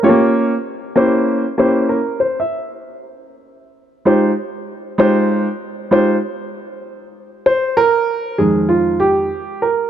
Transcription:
Already playing: A#4
0.03 A3 C#4 F4 G4 C#5
0.09 A#3
0.96 A#3 C#4 E4 G4 C5
1.58 A#3 C#4 E4 G4 C5
1.89 A#4
2.20 C5
2.40 E5
4.05 G#3 D#4 F4 G4 C5
4.98 G#3 D#4 F4 G4 C5
5.91 G#3 D#4 F4 G4 C5
7.46 C5
7.77 A#4
8.38 F2 D#3 G#3 G#4
8.69 F4
9.00 G4
9.62 A#4

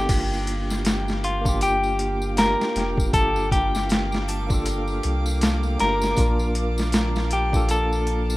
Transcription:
Already playing: C4 D#4 G4 A4 C5
0.06 G1 A#3 D4, kick, closed hi-hat, crash, tambourine
0.10 A#3 F4 G4 F5 G5 D6
0.34 tambourine
0.47 closed hi-hat
0.70 snare, tambourine
0.85 snare, closed hi-hat, tambourine
1.08 snare, tambourine
1.24 F4, closed hi-hat
1.42 A#3 D4, kick
1.46 F4 G4, tambourine
1.61 G4, closed hi-hat, tambourine
1.84 tambourine
1.99 closed hi-hat
2.22 tambourine
2.36 A#3 D4 F4 G4 A#4, snare, closed hi-hat, tambourine
2.61 snare, tambourine
2.75 F1, snare, closed hi-hat
2.98 kick, tambourine
3.11 G1 A#3 D4 A4, kick, closed hi-hat, tambourine
3.15 F4 G4
3.36 tambourine
3.51 G4, kick, closed hi-hat
3.75 snare, tambourine
3.89 snare, closed hi-hat, tambourine
4.12 snare, tambourine
4.28 closed hi-hat, triangle
4.47 A#3 D4, kick, tambourine
4.51 F4 A4
4.65 closed hi-hat, tambourine
4.88 tambourine
5.03 C2, closed hi-hat
5.26 tambourine
5.41 snare, closed hi-hat, tambourine
5.63 tambourine
5.77 A#3 D4 F4 G4 A#4, closed hi-hat
5.81 G1, snare
6.01 snare, tambourine
6.14 A#1 A#3 D4, kick, closed hi-hat, tambourine
6.19 F4 A#4 A5
6.39 tambourine
6.55 closed hi-hat
6.78 snare, tambourine
6.92 snare, closed hi-hat, tambourine
7.16 snare, tambourine
7.31 G4, closed hi-hat
7.49 A#3 D4, kick
7.54 F4 A4, tambourine
7.69 A4, closed hi-hat, tambourine
7.92 tambourine
8.07 closed hi-hat
8.30 tambourine

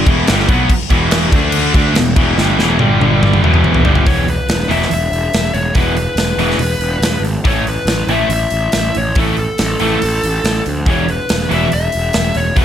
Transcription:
0.07 E1 E2 B2 E3, kick, crash
0.27 G1 G2 D3 G3, snare, crash
0.39 snare
0.47 B1 B2 F#3 B3, kick, crash
0.70 kick, crash
0.90 E1 E2 B2 E3, kick, crash
1.11 snare, crash
1.32 D2 D3 A3 D4, kick, crash
1.52 crash
1.74 D2 D3 A3 D4, kick, crash
1.95 E1 E2 B2, snare, crash
2.16 E1 E2 B2 E3, kick, crash
2.36 G1 G2 D3 G3, snare
2.58 E1 E2 B2 E3, snare
2.78 G1 G2 D3 G3, high tom
3.00 G1 G2 D3 G3, high tom
3.23 mid tom
3.33 mid tom
3.42 E1 E2 B2 E3, mid tom
3.54 mid tom
3.64 mid tom
3.74 floor tom
3.85 G1 G2 D3 G3, floor tom
3.95 floor tom
4.06 E1 E2 B2 E3 C#5, kick, open hi-hat
4.28 B4, open hi-hat
4.49 E1, snare, open hi-hat
4.68 E1 E2 B2 E3 E5, open hi-hat
4.82 snare
4.91 E1 E5, open hi-hat
5.12 E1, open hi-hat
5.34 E1, snare, open hi-hat
5.54 E1 C#5, open hi-hat
5.75 E1 E2 B2 E3 B4, kick, open hi-hat
5.97 B4, open hi-hat
6.16 E1, snare, open hi-hat
6.38 E1 E2 B2 E3, open hi-hat
6.51 snare
6.58 E1, open hi-hat
6.80 E1, open hi-hat
7.00 E1, snare, open hi-hat
7.20 G#1
7.25 open hi-hat
7.44 A1 A2 E3 A3 C#5, kick, open hi-hat
7.67 B4, open hi-hat
7.86 A1, snare, open hi-hat
8.07 A1 A2 E3 A3 E5, open hi-hat
8.29 A1, open hi-hat
8.33 E5
8.50 A1, open hi-hat
8.72 A1, snare, open hi-hat
8.95 A1 C#5, open hi-hat
9.15 A1 A2 E3 A3 A4, kick, open hi-hat
9.37 A4, open hi-hat
9.58 A1, snare, open hi-hat
9.79 A1 A2 E3 A3, open hi-hat
10.02 A1, open hi-hat
10.23 A1, open hi-hat
10.44 A1, snare, open hi-hat
10.66 D2, open hi-hat
10.86 E1 E2 B2 E3, kick, open hi-hat
10.91 C#5
11.09 B4, open hi-hat
11.29 E1, snare, open hi-hat
11.51 E1 E2 B2 E3 E5, open hi-hat
11.72 E1 E5, open hi-hat
11.92 E1, open hi-hat
12.13 E1, snare, open hi-hat
12.35 E1 C#5, open hi-hat
12.56 E1 E2 B2 E3 B4, kick, open hi-hat

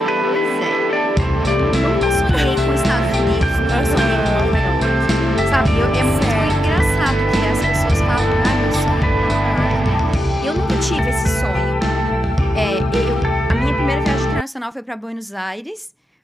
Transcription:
Already playing: E3 B3 G4 A4 B5 E6
0.04 G3 B3 D4 E4 A4 B4
0.32 B3 E4 A4 B4
0.37 D4
0.60 B3 D4 E4
0.64 A4
0.89 D4 E4 A4 D5
1.16 C2 C3 E3 G3 A3 C4 E4 A4 C5 C6, kick, floor tom, tambourine
1.45 C2 A3 C4 E4 A4 D5, tambourine
1.59 floor tom
1.72 C2 A3 C4 E4 E5, snare, tambourine
1.77 A4
2.00 B1 C4 E4 G4 A4 D5 G5, tambourine
2.04 A3
2.15 floor tom
2.28 C2 C3 G3 A3 C4 D4 E4 A4 F#5, kick
2.44 E4
2.55 C2 A3 C4 E4 A4 E5 G5, tambourine
2.59 A3
2.82 C2 A3 C4 E4, snare, tambourine
2.87 A4
3.11 B1 A3 C4 E4 G4 A4, tambourine
3.27 floor tom
3.39 C2 C3 E3 G3 A3 C4 E4 A4 D6, kick, floor tom, tambourine
3.43 G5
3.67 C2 A3 C4 E4 A4, tambourine
3.71 A3
3.83 floor tom
3.95 C2 A3 C4 E4 G5, snare, tambourine
3.99 A4
4.22 B1 C4 E4 G4 A4, tambourine
4.26 A3
4.40 floor tom
4.51 C2 C3 G3 A3 C4 E4 A4 A5, kick
4.80 C2 A3 C4 E4 A4 C5, tambourine
4.85 A3
5.08 C2 A3 C4 E4 E5, snare, tambourine
5.12 A4
5.36 F#1 C4 E4 G4 A4 E5, tambourine
5.40 A3
5.52 floor tom
5.64 G1 E3 G3 B3 D4 E4 A4 G5 B5, kick, floor tom, tambourine
5.68 D5
5.91 G1 B3 E4 A4, tambourine
5.96 D4
6.08 floor tom
6.19 G1 B3 D4 E4, snare, tambourine
6.23 A4
6.48 F#1 E4 A4, tambourine
6.52 D4
6.64 floor tom
6.77 G1 G3 B3 D4 E4 A4 B4, kick
7.04 G1 B3 E4 A4, tambourine
7.08 D4 B4
7.32 G1 B3 D4 E4, snare, tambourine
7.37 A4
7.60 F#1 E4 A4, tambourine
7.64 D4 E5
7.76 floor tom
7.89 G1 E3 G3 B3 D4 E4 A4 D5 D6, kick, floor tom, tambourine
8.16 G1 B3 E4 A4, tambourine
8.21 D4
8.32 floor tom
8.38 D5
8.44 G1 B3 D4 E4 A4, snare, tambourine
8.73 F#1 E4 A4, tambourine
8.77 D4
8.88 floor tom
9.01 G1 G3 B3 D4 E4 A4 B4, kick, floor tom
9.29 G1 B3 E4 A4 E5, tambourine
9.33 D4
9.50 G5
9.57 G1 B3 D4 E4 A4, high tom
9.69 A5, mid tom
9.84 B1 E4 A4, mid tom
9.89 D4
9.99 floor tom
10.13 C2 E3 G4 A4 G5 A5 E6, kick, floor tom, crash
10.43 A3
10.56 C2, floor tom
10.70 C2 G4, snare
10.98 C2 E4 A4, floor tom
11.25 C2 A3 B4, kick, floor tom
11.55 C2 G4
11.81 C2 A3 A4, snare
12.11 B1 E4
12.24 floor tom
12.38 C2 E3 G4 D6, kick, floor tom
12.67 A3
12.80 C2, floor tom
12.94 C2 G4, snare
13.22 C2 E4 A4, floor tom
13.50 C2 A3 B4, kick, floor tom
13.78 C2 G4
13.96 A4
14.06 C2 A3 A4, snare
14.35 F#1 E4

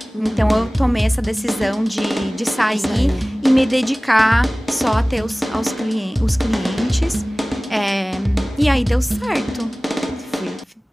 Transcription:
0.01 closed hi-hat
0.25 snare, closed hi-hat, high conga
0.38 kick
0.50 snare, closed hi-hat
0.75 kick, closed hi-hat
0.87 high conga
0.99 kick, closed hi-hat
1.24 closed hi-hat, low conga
1.37 closed hi-hat
1.48 snare, closed hi-hat
1.61 snare, high conga
1.73 closed hi-hat
1.86 closed hi-hat
1.98 snare, closed hi-hat
2.04 snare, closed hi-hat
2.11 snare, closed hi-hat
2.17 snare, closed hi-hat
2.22 high conga
2.47 snare, closed hi-hat
2.60 snare
2.72 closed hi-hat
2.84 snare, closed hi-hat, high conga
2.96 kick, closed hi-hat
3.09 snare
3.21 closed hi-hat, low conga
3.45 snare, closed hi-hat
3.57 snare, high conga
3.70 closed hi-hat
3.83 snare
3.94 closed hi-hat
4.19 snare, closed hi-hat, high conga
4.32 kick
4.44 snare, closed hi-hat
4.68 snare, closed hi-hat
4.81 snare, closed hi-hat, high conga
4.87 snare, closed hi-hat
4.93 kick, closed hi-hat
5.17 closed hi-hat, low conga
5.30 closed hi-hat
5.42 snare, closed hi-hat
5.54 snare, high conga
5.66 snare, closed hi-hat
5.79 snare
5.91 closed hi-hat
6.16 kick, closed hi-hat, high conga
6.29 kick
6.41 snare, closed hi-hat
6.53 snare, closed hi-hat
6.65 snare, closed hi-hat
6.78 snare, closed hi-hat, high conga
6.90 kick, closed hi-hat
7.03 snare
7.14 closed hi-hat, low conga
7.39 snare, closed hi-hat
7.52 snare, high conga
7.64 closed hi-hat
7.76 snare
7.88 closed hi-hat
8.13 snare, closed hi-hat, high conga
8.25 kick
8.37 snare, closed hi-hat
8.62 kick, closed hi-hat
8.75 high conga
8.86 kick, closed hi-hat
9.10 closed hi-hat, low conga
9.24 closed hi-hat
9.35 snare, closed hi-hat
9.48 snare, high conga
9.60 closed hi-hat
9.73 closed hi-hat
9.84 snare, closed hi-hat
9.91 snare, closed hi-hat
9.97 snare, closed hi-hat
10.03 snare, closed hi-hat
10.09 high conga
10.34 snare, closed hi-hat
10.46 snare
10.59 closed hi-hat

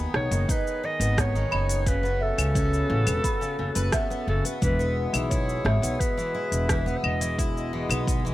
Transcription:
Already playing: D#3 B3 G#4 B5
0.14 B1 C#5, cross-stick
0.31 F#1 D#3, open hi-hat, shaker
0.48 D#4 B4 D#5, kick, open hi-hat, shaker
0.67 shaker
0.83 D#3 D#5
1.00 G#1 B3, open hi-hat, shaker
1.18 C#5, kick, cross-stick, open hi-hat, shaker
1.35 D#3, shaker
1.51 F#1 D#4 B5, claves
1.69 open hi-hat, shaker
1.85 C#3 F#4 B4, kick, open hi-hat, shaker
2.03 B3, shaker
2.20 A4 E5
2.38 C#2 C#3, open hi-hat, claves, shaker
2.55 C#4, kick, open hi-hat, shaker
2.74 shaker
2.90 A1 C#3
3.06 E1 B3, open hi-hat, claves, shaker
3.24 B5, kick, open hi-hat, shaker
3.41 C#3, shaker
3.59 F#1 C#3
3.75 F#1 B4, open hi-hat, shaker
3.92 B3 E5, kick, cross-stick, open hi-hat, shaker
4.10 B3, shaker
4.27 F#1 C#3 A4
4.45 B3, open hi-hat, shaker
4.61 E1 B2 E3 G#3 E4 B4, kick, open hi-hat, shaker
4.79 B3, shaker
4.97 B4
5.13 B1 E3, open hi-hat, claves, shaker
5.30 E4 C#5, kick, open hi-hat, shaker
5.49 shaker
5.65 G#1 E3 E5, cross-stick
5.82 B1 B3, open hi-hat, shaker
6.00 B4, kick, open hi-hat, shaker
6.17 E3, shaker
6.34 E4
6.52 E1, open hi-hat, shaker
6.69 E3 B4, kick, cross-stick, open hi-hat, shaker
6.86 B3, shaker
6.97 E5
7.04 E1 D#5, claves
7.21 E3, open hi-hat, shaker
7.38 E4 D#5, kick, open hi-hat, shaker
7.57 shaker
7.73 E3
7.89 B1 B3, open hi-hat, claves, shaker
8.07 kick, open hi-hat, shaker
8.25 E3, shaker

